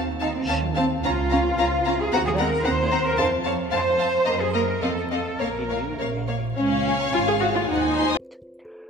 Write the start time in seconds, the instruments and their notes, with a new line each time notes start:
Already playing: double bass section D#2
0.20 viola section C4, cello section D#4, violin section F5 A5
0.36 cello section C4
0.47 double bass section D#2, viola section C4, cello section C#4, violin section F5 A5
0.76 viola section C4, cello section C4, violin section F5 A5
1.03 double bass section C#2, viola section C#4, cello section F4, violin section F5 A#5
1.31 viola section C#4, violin section F5 A#5
1.59 double bass section C#2, viola section C#4, violin section F5 A#5
1.85 viola section C#4, violin section F5 A#5
2.00 cello section G#4
2.12 double bass section D#2, viola section C4, cello section F#4, violin section F#5 A#5
2.27 cello section G#4
2.38 viola section C4, cello section A#4, violin section F#5 A#5
2.64 double bass section D#2, viola section C4, cello section C5, violin section F#5 A#5
2.91 viola section C4, violin section F#5 A#5
3.06 cello section A#4
3.18 double bass section F2, viola section C4, cello section C5, violin section F5 A5
3.44 viola section C4, cello section C#5, violin section F5 A5
3.71 double bass section F2, viola section C4, cello section C5, violin section F5 A5
3.98 viola section C4, violin section F5 A5
4.25 double bass section F#2, viola section A#3, violin section D#5 A#5
4.41 cello section G#4
4.54 viola section A#3, cello section A#4, violin section D#5 A#5
4.82 double bass section F2, viola section C4, cello section A4, violin section D#5 F5
5.11 viola section C4, cello section A4, violin section D#5 F5
5.40 double bass section A#1, viola section A#3, cello section A#4, violin section C#5 F5
5.70 viola section A#3, violin section C#5 F5
5.99 double bass section A#1, viola section A#3, violin section C#5 F5
6.28 viola section A#3, violin section C#5 F5
6.56 double bass section C#2, cello section C#2, viola section C#4, violin section C#5 F5
6.70 violin section F5
6.86 violin section G#5
7.00 violin section C#6
7.13 double bass section G#1, cello section G#2, viola section F4, violin section G#5
7.27 viola section G#4, violin section F5
7.40 viola section F#4, violin section C#5
7.55 viola section F4, violin section F5
7.68 cello section D#2, double bass section D#2, viola section D#4, violin section C5 F#5 G#5
7.83 violin section G#5
7.97 violin section C6
8.10 violin section D#6